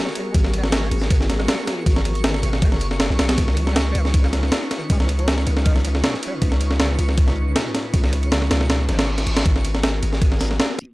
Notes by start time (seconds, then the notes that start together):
Already playing: B3 F#4 G#4 A#4 C#6
0.07 snare
0.15 ride
0.34 G#1, kick, ride
0.44 snare
0.53 ride
0.63 snare
0.72 snare, ride
0.91 G#1, ride
1.02 snare
1.10 kick, ride
1.21 snare
1.30 snare, ride
1.40 snare
1.48 snare, ride
1.67 snare, ride
1.86 G#1, kick, ride
1.96 snare
2.05 ride
2.15 ride
2.24 snare, ride
2.34 snare
2.43 G#1, ride
2.53 snare
2.62 F#1, kick, ride
2.72 snare
2.81 ride
2.91 snare
3.00 snare, ride
3.10 B1, snare
3.19 B1, snare, ride
3.29 snare, ride
3.38 C#2 C#4 D#4 F4 B4, kick, ride
3.48 snare
3.57 ride
3.67 snare
3.76 snare, ride
3.95 C#2, ride
4.05 snare
4.14 kick, ride
4.24 snare
4.33 snare, ride
4.43 snare
4.52 snare, ride
4.71 snare, ride
4.90 C#2, kick, ride
5.00 snare
5.09 ride
5.19 ride
5.28 snare, ride
5.38 snare
5.47 C#2, ride
5.57 snare
5.66 kick, ride
5.76 snare
5.85 ride
5.95 snare
6.04 snare, ride
6.14 snare
6.23 ride
6.42 C#2, kick, ride
6.52 snare
6.61 ride
6.71 snare
6.80 snare, ride
6.99 C#2, ride
7.09 snare
7.18 kick, ride
7.28 snare
7.56 snare, ride
7.75 snare, ride
7.94 C#2, kick, ride
8.04 snare
8.13 ride
8.23 ride
8.32 snare, ride
8.42 snare
8.51 C#2, snare, ride
8.61 snare
8.70 snare, ride, reverse cymbal
8.89 G#1, snare, ride
8.99 snare, ride
9.18 snare, ride
9.27 G#1, ride
9.37 snare, ride
9.45 G#1 B3 F#4 G#4 A#4 D#6, kick, ride
9.56 snare
9.65 ride
9.75 snare
9.83 snare, ride
10.03 G#1, ride
10.13 snare
10.22 kick, ride
10.32 snare
10.41 snare, ride
10.51 snare
10.60 snare, ride